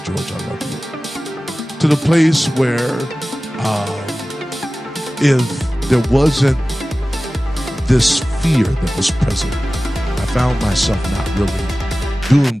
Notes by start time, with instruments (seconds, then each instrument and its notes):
Already playing: supersaw synth D3 A3 A#3 G4, riser
0.06 analog synth bass G2, synth arpeggio sound A3, synth pluck G4
0.17 analog synth bass G1, synth arpeggio sound G3, synth pluck G4, open hi-hat, tambourine
0.28 analog synth bass G1, synth arpeggio sound G3, closed hi-hat, tambourine
0.39 synth arpeggio sound G3, synth pluck G4, closed hi-hat, tambourine
0.50 analog synth bass G1, synth pluck G4
0.61 analog synth bass G1, synth arpeggio sound G3, synth pluck C4 C5, open hi-hat, tambourine, high conga
0.71 analog synth bass G1, synth arpeggio sound A#3, synth pluck G4, closed hi-hat, tambourine
0.83 synth pluck G4, synth arpeggio sound A4, closed hi-hat, tambourine
0.93 analog synth bass G1, synth pluck D4 D5
1.04 analog synth bass G1, synth arpeggio sound A#3, synth pluck G4, open hi-hat, tambourine
1.15 analog synth bass G1, synth arpeggio sound A3, synth pluck F4 F5, closed hi-hat, tambourine, high conga
1.25 synth pluck G4, closed hi-hat, tambourine
1.37 analog synth bass G1, synth pluck G4
1.48 analog synth bass G2, synth arpeggio sound G3, synth pluck E4 E5, open hi-hat, tambourine
1.58 analog synth bass G1, synth arpeggio sound A#3, synth pluck G4, closed hi-hat, tambourine
1.69 synth arpeggio sound A3, synth pluck G4, closed hi-hat, tambourine
1.80 analog synth bass G2, synth arpeggio sound A3, synth pluck G4
1.91 analog synth bass G1, synth arpeggio sound G3, synth pluck D4 D5, open hi-hat, tambourine
2.02 analog synth bass G1, synth arpeggio sound G3, synth pluck G4, closed hi-hat, tambourine, high conga
2.13 synth arpeggio sound F3, supersaw synth C4 F4, synth pluck F4 F5, closed hi-hat, tambourine
2.24 analog synth bass D2, synth pluck A4
2.35 analog synth bass D2, synth arpeggio sound F3, synth pluck A4, open hi-hat, tambourine, high conga
2.45 analog synth bass D2, synth arpeggio sound C4, synth pluck G4 G5, closed hi-hat, tambourine
2.56 synth arpeggio sound A4, synth pluck A4, closed hi-hat, tambourine
2.67 analog synth bass D2, synth pluck A4, high conga
2.78 analog synth bass D2, synth arpeggio sound C4, synth pluck A4 A5, open hi-hat, tambourine
2.89 analog synth bass D2, synth arpeggio sound A3, synth pluck A4, closed hi-hat, tambourine, high conga
3.00 synth pluck A4, closed hi-hat, tambourine
3.11 analog synth bass D2, synth pluck A4 A5
3.22 analog synth bass D1, synth arpeggio sound F3, synth pluck A4, open hi-hat, tambourine
3.32 analog synth bass D2, synth arpeggio sound C4, synth pluck A4, closed hi-hat, tambourine, high conga
3.43 synth arpeggio sound A3, closed hi-hat, tambourine
3.54 analog synth bass D1, synth arpeggio sound A3, synth pluck A4
3.65 analog synth bass D2, synth arpeggio sound F3, synth pluck A4, open hi-hat, tambourine
3.76 analog synth bass D2, synth arpeggio sound F3, closed hi-hat, tambourine
3.87 synth arpeggio sound F3, synth pluck A4, closed hi-hat, tambourine
3.98 analog synth bass D2, synth pluck A4
4.08 analog synth bass D2, synth arpeggio sound F3, synth pluck E4 E5, open hi-hat, tambourine, high conga
4.19 analog synth bass D2, synth arpeggio sound C4, synth pluck A4, closed hi-hat, tambourine
4.30 synth pluck A4, synth arpeggio sound A4, closed hi-hat, tambourine
4.41 analog synth bass D2, synth pluck F4 F5
4.52 analog synth bass D2, synth arpeggio sound C4, synth pluck A4, open hi-hat, tambourine
4.63 analog synth bass D2, synth arpeggio sound A3, synth pluck G4 G5, closed hi-hat, tambourine, high conga
4.74 synth pluck A4, closed hi-hat, tambourine
4.85 analog synth bass D2, synth pluck A4
4.95 analog synth bass D1, synth arpeggio sound F3, synth pluck A4 A5, open hi-hat, tambourine
5.06 analog synth bass D2, synth arpeggio sound C4, synth pluck A4, closed hi-hat, tambourine
5.17 synth arpeggio sound A3, synth pluck A4, closed hi-hat, tambourine
5.28 analog synth bass D1, synth arpeggio sound A3, synth pluck A4
5.39 analog synth bass D2, synth arpeggio sound F3, synth pluck A#4 A#5, open hi-hat, tambourine
5.50 analog synth bass D2, synth arpeggio sound F3, synth pluck A4, closed hi-hat, tambourine, high conga
5.61 synth arpeggio sound E3, supersaw synth G3 C4 E4, synth pluck E4 E5, kick, closed hi-hat, tambourine
5.72 analog synth bass C2, synth pluck G4
5.82 analog synth bass C2, synth arpeggio sound E3, synth pluck G4, open hi-hat, tambourine, high conga
5.93 analog synth bass C2, synth arpeggio sound C4, synth pluck E4 E5, closed hi-hat, tambourine
6.04 synth pluck G4, synth arpeggio sound G4, kick, closed hi-hat, tambourine
6.15 analog synth bass C2, synth pluck G4, high conga
6.26 analog synth bass C2, synth arpeggio sound C4, synth pluck A4 A5, open hi-hat, tambourine
6.37 analog synth bass C2, synth arpeggio sound G3, synth pluck G4, closed hi-hat, tambourine, high conga
6.48 synth arpeggio sound E3, synth pluck E4 E5, kick, closed hi-hat, tambourine
6.59 analog synth bass C2, synth pluck G4
6.69 analog synth bass G1, synth arpeggio sound E3, synth pluck G4, open hi-hat, tambourine
6.80 analog synth bass C2, synth arpeggio sound C4, synth pluck E4 E5, closed hi-hat, tambourine, high conga
6.91 synth arpeggio sound G4, synth pluck G4, kick, closed hi-hat, tambourine
7.02 analog synth bass G1, synth pluck G4
7.13 analog synth bass C2, synth arpeggio sound C4, synth pluck A4 A5, open hi-hat, tambourine
7.24 analog synth bass C2, synth arpeggio sound G3, synth pluck G4, closed hi-hat, tambourine
7.35 synth arpeggio sound E3, synth pluck E4 E5, kick, closed hi-hat, tambourine
7.46 analog synth bass C2, synth pluck G4
7.56 analog synth bass C2, synth arpeggio sound E3, synth pluck G4, open hi-hat, tambourine, high conga
7.67 analog synth bass C2, synth arpeggio sound C4, synth pluck E4 E5, closed hi-hat, tambourine
7.78 synth arpeggio sound G4, synth pluck G4, kick, closed hi-hat, tambourine
7.89 analog synth bass C2, synth pluck G4
7.99 analog synth bass C2, synth arpeggio sound C4, synth pluck A4 A5, open hi-hat, tambourine
8.11 analog synth bass C2, synth arpeggio sound G3, synth pluck G4, closed hi-hat, tambourine, high conga
8.22 synth arpeggio sound E3, synth pluck E4 E5, kick, closed hi-hat, tambourine
8.33 analog synth bass C2, synth pluck G4
8.43 analog synth bass G1, synth arpeggio sound E3, synth pluck G4, open hi-hat, tambourine
8.54 analog synth bass C2, synth arpeggio sound C4, synth pluck E4 E5, closed hi-hat, tambourine
8.65 synth arpeggio sound G4, synth pluck G4, kick, closed hi-hat, tambourine
8.76 analog synth bass G1, synth pluck G4
8.87 analog synth bass C2, synth arpeggio sound C4, synth pluck A4 A5, open hi-hat, tambourine
8.97 analog synth bass C2, synth arpeggio sound G3, synth pluck G4, closed hi-hat, tambourine, high conga
9.09 supersaw synth D3 F3 A#3 F4, synth arpeggio sound E3, synth pluck E4 E5, kick, closed hi-hat, tambourine
9.19 analog synth bass A#1, synth pluck G4
9.30 analog synth bass A#1, synth arpeggio sound E3, synth pluck G4, kick, open hi-hat, tambourine, high conga
9.41 analog synth bass A#1, synth arpeggio sound C4, synth pluck E4 E5, closed hi-hat, tambourine
9.52 synth arpeggio sound E3, synth pluck E4 E5, kick, closed hi-hat, tambourine
9.63 analog synth bass A#1, synth pluck G4, high conga
9.73 analog synth bass A#1, synth arpeggio sound E3, synth pluck G4, kick, open hi-hat, tambourine
9.85 analog synth bass A#1, synth arpeggio sound C4, synth pluck E4 E5, closed hi-hat, tambourine, high conga
9.96 synth arpeggio sound E3, synth pluck E4 E5, kick, closed hi-hat, tambourine
10.07 analog synth bass A#1, synth pluck G4
10.17 analog synth bass A#2, synth arpeggio sound E3, synth pluck G4, kick, open hi-hat, tambourine
10.28 analog synth bass A#1, synth arpeggio sound C4, synth pluck E4 E5, closed hi-hat, tambourine, high conga
10.39 synth arpeggio sound E3, synth pluck E4 E5, kick, closed hi-hat, tambourine
10.50 analog synth bass A#2, synth pluck G4
10.61 analog synth bass A#1, synth arpeggio sound E3, synth pluck G4, kick, open hi-hat, tambourine
10.72 analog synth bass A#1, synth arpeggio sound C4, synth pluck E4 E5, closed hi-hat, tambourine
10.82 synth arpeggio sound E3, synth pluck E4 E5, kick, closed hi-hat, tambourine
10.93 analog synth bass A#1, synth pluck G4, kick
11.04 analog synth bass A#1, synth arpeggio sound E3, synth pluck E4 E5, kick, open hi-hat, tambourine, high conga
11.15 analog synth bass A#1, synth pluck G4, kick, closed hi-hat, tambourine
11.26 synth arpeggio sound E3, synth pluck E4 E5, kick, closed hi-hat, tambourine
11.37 analog synth bass A#1, synth pluck G4, kick
11.48 analog synth bass A#1, synth arpeggio sound E3, synth pluck E4 E5, kick, open hi-hat, tambourine
11.59 analog synth bass A#1, synth pluck G4, kick, closed hi-hat, tambourine, high conga
11.69 synth arpeggio sound E3, synth pluck E4 E5, kick, closed hi-hat, tambourine
11.80 analog synth bass A#1, synth pluck G4, kick
11.91 analog synth bass A#1, synth arpeggio sound E3, synth pluck E4 E5, kick, open hi-hat, tambourine
12.01 analog synth bass A#2, synth pluck G4, kick, closed hi-hat, tambourine
12.24 clap
12.46 clap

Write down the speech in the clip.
George, I love you. To the place where, um, if there wasn't this fear that was present, I found myself not really doing